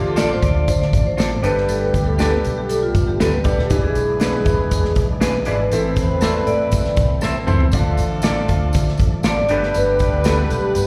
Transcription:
Already playing: fingered electric bass A1, grand piano D3, horn section F3 A3 D4 F4, tonewheel organ F3 A3 D4
0.08 vibraphone A4
0.16 grand piano D4 F4 A4 D5, clean electric guitar F4 A4 D5, snare, closed hi-hat, tambourine
0.33 vibraphone C5
0.43 fingered electric bass D2, vibraphone D5, kick, closed hi-hat, tambourine
0.68 fingered electric bass D3, vibraphone C5, kick, closed hi-hat, tambourine
0.82 vibraphone D5, snare
0.93 fingered electric bass A1, kick, closed hi-hat, tambourine
1.07 vibraphone C5
1.17 clean electric guitar F4 A4 D5, snare, closed hi-hat, tambourine
1.42 fingered electric bass G1, grand piano G2 D4 G4 A4 B4, horn section G3 B3 D4 G4, tonewheel organ G3 A3 B3, clean electric guitar D4 A4 B4, vibraphone B4, closed hi-hat, tambourine
1.57 snare
1.68 fingered electric bass G1, vibraphone A4, closed hi-hat, tambourine
1.81 vibraphone B4
1.94 fingered electric bass D2, kick, closed hi-hat, tambourine
2.06 vibraphone A4
2.18 clean electric guitar D4 A4 B4, grand piano D4 G4 A4 B4, vibraphone A4, snare, closed hi-hat, tambourine
2.30 vibraphone B4
2.44 fingered electric bass B1, closed hi-hat, tambourine
2.58 vibraphone G4
2.69 vibraphone A4, closed hi-hat, tambourine
2.83 vibraphone F4
2.95 fingered electric bass G2, kick, closed hi-hat, tambourine
3.08 vibraphone G4
3.20 fingered electric bass D2, clean electric guitar D4 A4 B4, vibraphone A4, snare, closed hi-hat, tambourine
3.34 vibraphone B4
3.44 fingered electric bass E1, grand piano D4 G4 A4 D5, kick, closed hi-hat, tambourine
3.58 fingered electric bass D#1, vibraphone G4, snare
3.69 fingered electric bass E1, grand piano E3 D4 E4 G#4 B4, tonewheel organ E3 G#3 D4, horn section B3 E4 G#4 B4, kick, closed hi-hat, tambourine
3.84 vibraphone G#4
3.95 fingered electric bass B1, closed hi-hat, tambourine
4.20 grand piano D4 E4 G#4 A4, clean electric guitar D4 G#4 B4, snare, closed hi-hat, tambourine
4.27 grand piano B4
4.45 fingered electric bass E2, kick, closed hi-hat, tambourine
4.71 fingered electric bass E2, kick, closed hi-hat, tambourine
4.84 snare
4.96 fingered electric bass B1, kick, closed hi-hat, tambourine
5.21 clean electric guitar D4 G#4 B4, vibraphone B4, snare, closed hi-hat, tambourine
5.45 fingered electric bass G#1, grand piano D4 E4 G#4 D5, clean electric guitar D4 G#4 B4, vibraphone B4, closed hi-hat, tambourine
5.71 fingered electric bass A1, grand piano A2 C4 E4 A4 E5, tonewheel organ A3 C4, horn section B3 C4 E4 B4, vibraphone A4, closed hi-hat, tambourine
5.96 fingered electric bass E2, vibraphone C5, kick, closed hi-hat, tambourine
6.21 grand piano C4 E4 A4 D5, clean electric guitar A4 C5 E5, vibraphone A4, snare, closed hi-hat, tambourine
6.47 fingered electric bass A2, vibraphone D5, closed hi-hat, tambourine
6.71 fingered electric bass A2, kick, closed hi-hat, tambourine
6.85 snare
6.97 fingered electric bass C2, kick, closed hi-hat, tambourine
7.21 fingered electric bass A1, clean electric guitar A4 C5 E5, grand piano A5, snare, tambourine
7.47 fingered electric bass C#2, grand piano C4 E4 A4 C5, mid tom, tambourine
7.60 floor tom
7.72 fingered electric bass D2, grand piano D3 D4 F4 A4 D5, tonewheel organ F3 D4, horn section A3 D4 F4 A4, kick, closed hi-hat, tambourine
7.97 fingered electric bass A1, closed hi-hat, tambourine
8.22 grand piano D4 E4 A4 D5, clean electric guitar F4 A4 D5, snare, closed hi-hat, tambourine
8.30 grand piano F4
8.48 fingered electric bass D2, kick, closed hi-hat, tambourine
8.73 fingered electric bass D3, kick, closed hi-hat, tambourine
8.88 snare
8.98 fingered electric bass A1, kick, closed hi-hat, tambourine
9.23 clean electric guitar F4 A4 D5, vibraphone D5, snare, closed hi-hat, tambourine
9.49 fingered electric bass G1, grand piano G2 D4 G4 A4 B4, tonewheel organ G3 B3, horn section B3 D4 G4 B4, clean electric guitar D4 A4 B4, vibraphone D5, closed hi-hat, tambourine
9.63 snare
9.74 fingered electric bass G1, vibraphone B4, closed hi-hat, tambourine
9.99 vibraphone D5, kick, closed hi-hat, tambourine
10.13 fingered electric bass D2
10.24 grand piano D4 G4 A4 B4, clean electric guitar D4 A4 B4, vibraphone A4, snare, closed hi-hat, tambourine
10.50 fingered electric bass B1, vibraphone G4, closed hi-hat, tambourine
10.75 fingered electric bass G2, closed hi-hat, tambourine

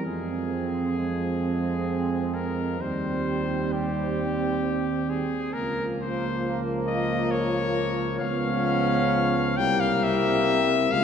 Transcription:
0.05 tuba F2, euphonium F3, trombone G#3, french horn section C4, cornet G#4
0.52 trombone C4
0.97 trombone G#3
2.34 cornet A#4
2.79 tuba D#2, euphonium G3, trombone G3, french horn section C4, cornet C5
3.73 cornet G4
5.09 cornet G#4
5.53 tuba C#2, euphonium F3, trombone A#3, french horn section A#3, cornet A#4
6.01 cornet C5
6.87 cornet D#5
7.31 cornet C#5
8.19 tuba C#2, euphonium F3, french horn section B3, trombone C#4, cornet F5
9.57 tuba C2, euphonium G3, trombone A#3, french horn section C4, cornet G5
9.80 cornet F5
10.03 cornet E5
10.91 tuba C#2, euphonium F3, trombone G#3, french horn section F4, cornet F5

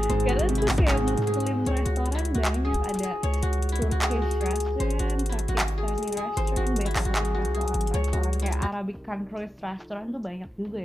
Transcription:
Already playing: grand piano G#2 C3 G#3, guzheng E4 F#4 G#4
0.03 closed hi-hat
0.09 808-style bass G#1, grand piano G#2, guzheng C5, closed hi-hat
0.20 closed hi-hat
0.29 grand piano G#2, guzheng F#4, closed hi-hat
0.39 808-style bass G#1, closed hi-hat
0.49 grand piano C3, closed hi-hat
0.55 guzheng E4, closed hi-hat
0.62 closed hi-hat
0.68 808-style bass G#1, grand piano G#2, clap, open hi-hat
0.78 guzheng F#4, kick, closed hi-hat
0.88 grand piano G#2, guzheng G#4, clap, closed hi-hat
0.97 closed hi-hat
1.07 guzheng F#4, closed hi-hat
1.17 808-style bass G#2, closed hi-hat
1.27 grand piano G#3, guzheng G#4, closed hi-hat
1.34 closed hi-hat
1.40 closed hi-hat
1.47 closed hi-hat
1.66 808-style bass C#2, guzheng C#5, closed hi-hat
1.77 closed hi-hat
1.85 808-style bass C#2, guzheng F#4, closed hi-hat
1.96 closed hi-hat
2.06 closed hi-hat
2.12 guzheng E4, closed hi-hat
2.19 closed hi-hat
2.25 closed hi-hat
2.35 808-style bass C#2, guzheng F#4, closed hi-hat
2.45 clap, closed hi-hat
2.54 closed hi-hat
2.65 guzheng G#4
2.74 closed hi-hat
2.84 closed hi-hat
2.89 closed hi-hat
2.94 closed hi-hat
2.99 closed hi-hat
3.03 guzheng G#4, closed hi-hat
3.23 808-style bass C#2, guzheng C#5, closed hi-hat
3.34 closed hi-hat
3.43 808-style bass C#2, guzheng F#4, closed hi-hat
3.53 closed hi-hat
3.62 closed hi-hat
3.69 guzheng E4, closed hi-hat
3.76 closed hi-hat
3.82 808-style bass C#2, closed hi-hat
3.91 808-style bass C#2, guzheng F#4, closed hi-hat
4.02 guzheng G#4, clap, closed hi-hat
4.11 closed hi-hat
4.22 guzheng F#4
4.31 closed hi-hat
4.40 guzheng G#4, closed hi-hat
4.46 closed hi-hat
4.51 closed hi-hat
4.56 closed hi-hat
4.60 closed hi-hat
4.80 808-style bass G#1, guzheng C5, closed hi-hat
4.90 closed hi-hat
4.99 808-style bass G#1, guzheng F#4, closed hi-hat
5.10 closed hi-hat
5.19 closed hi-hat
5.26 guzheng E4, closed hi-hat
5.32 closed hi-hat
5.39 closed hi-hat
5.48 808-style bass G#1, guzheng F#4, closed hi-hat
5.58 clap, closed hi-hat
5.68 closed hi-hat
5.78 guzheng G#4
5.88 closed hi-hat
5.98 closed hi-hat
6.03 closed hi-hat
6.08 closed hi-hat
6.12 closed hi-hat
6.17 guzheng G#4, closed hi-hat
6.37 808-style bass G#1, guzheng C5, closed hi-hat
6.47 closed hi-hat
6.56 808-style bass G#1, guzheng F#4, closed hi-hat
6.67 closed hi-hat
6.76 closed hi-hat
6.81 closed hi-hat
6.85 guzheng E4, closed hi-hat
6.91 closed hi-hat
6.96 808-style bass G#1, clap, open hi-hat
7.05 808-style bass G#1, guzheng F#4, closed hi-hat
7.15 guzheng G#4, clap, closed hi-hat
7.25 closed hi-hat
7.35 guzheng F#4
7.45 808-style bass C2, closed hi-hat
7.54 guzheng G#4, closed hi-hat
7.61 closed hi-hat
7.68 closed hi-hat
7.74 808-style bass G#1, closed hi-hat
7.81 closed hi-hat
7.87 closed hi-hat
7.94 808-style bass C#2, guzheng C#5, closed hi-hat
8.04 closed hi-hat
8.13 808-style bass C#2, guzheng F#4, closed hi-hat
8.23 closed hi-hat
8.33 closed hi-hat
8.40 guzheng E4, closed hi-hat
8.46 closed hi-hat
8.52 closed hi-hat
8.62 808-style bass C#2, guzheng F#4, closed hi-hat

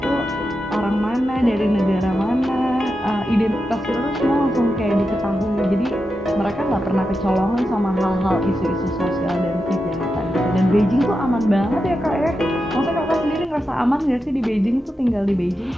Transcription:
Already playing: pedal steel guitar G#4
0.02 felt piano E2 E3 G#3 B3 D4 E4 G#4 B4, pedal steel guitar B4
0.39 felt piano G#3 D4 E4 B4
0.71 felt piano G#3 D4 E4 B4
1.42 felt piano G#3 D4 E4 C#5
1.60 felt piano F#4 D5
1.77 felt piano G#3 D4 E4 F#4 B4 D5
2.12 felt piano E2 E3 G#4 E5
2.47 felt piano G#3 D4 E4 F#4
2.80 felt piano G#3 D4 E4 G#4, pedal steel guitar G#4
3.51 felt piano G#3 D4 E4 B4
3.85 felt piano G#3 D4 E4 B4, pedal steel guitar G#4
4.20 felt piano E2 E3 G#3 E4 F#4 G#4 B4 C#5
4.54 felt piano G#3 E4 F#4 G#4 B4
4.88 felt piano G#3 E4 F#4 G#4 D#5
5.08 felt piano E5
5.57 felt piano G#3 E4 F#4 B4 D#5
5.91 felt piano G#3 E4 F#4 B4 C#5
6.10 felt piano B4
6.25 felt piano E2 E3 G#4 D#5
6.59 felt piano G#3 E4 F#4 C#5
6.93 felt piano G#3 E4 F#4 B4
7.28 felt piano B4
7.60 felt piano G#3 E4 F#4 G#4
7.96 felt piano G#3 E4 F#4 B4 C#5
8.30 felt piano A1 A2 A3 C#4 E4 B4
8.63 felt piano A3 C#4 E4 B4
8.98 felt piano A3 C#4 E4 F#4 C#5
9.34 felt piano E5
9.66 felt piano A3 C#4 E4 F#4
10.00 felt piano A3 C#4 E4 G#4 E5
10.34 felt piano B1 B2 F#3 C#4 D#4 B4 D#5 F#5
10.68 felt piano F#3 C#4 D#4 A4
11.02 felt piano F#3 C#4 D#4 B4
11.71 felt piano F#3 C#4 D#4 B4
12.05 felt piano F#3 C#4 D#4 A4
12.11 felt piano C#5
12.39 felt piano E2 E3 G#3 E4 F#4 G#4 B4, pedal steel guitar G#4
12.43 felt piano B4
12.74 felt piano G#3 E4 F#4 C#5
13.09 felt piano G#3 E4 F#4 B4 D#5

